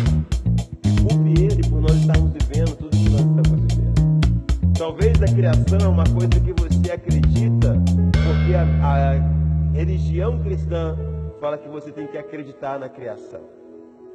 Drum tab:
CC |----------------|----------------|----------------|--------------x-|
HH |x-x-x-oxx-xxx-ox|x-xxx-o-x-x-x-x-|x-x-x-xxx-xxx-xx|x-xxx-x-x-x-x---|
BD |o-o----o--o---o-|o-o----o--o---o-|o-o----o--o---o-|o-o----o--o---o-|

CC |----------------|----------------|
HH |----------------|----------------|
BD |----------------|----------------|